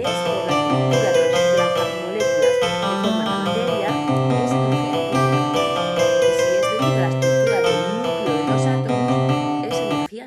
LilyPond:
<<
  \new Staff \with { instrumentName = "Harpsichord" } { \time 3/4 \key f \lydian \tempo 4 = 72 a'8 d''8 c''16 b'16 c''16 d''16 e''8 c''16 b'16 | a'2. | g'8 d''8 c''16 b'16 c''16 d''16 e''8 c''16 bes'16 | a'2. | }
  \new Staff \with { instrumentName = "Harpsichord" } { \clef bass \time 3/4 \key f \lydian f16 e16 d16 c16 e8 f8 e4 | f16 g16 a16 g16 f16 e16 d16 c16 b,16 c16 d16 e16 | c16 d16 e16 f16 e4 c4 | f8 e16 d16 c8 b,16 c16 d8 e16 d16 | }
>>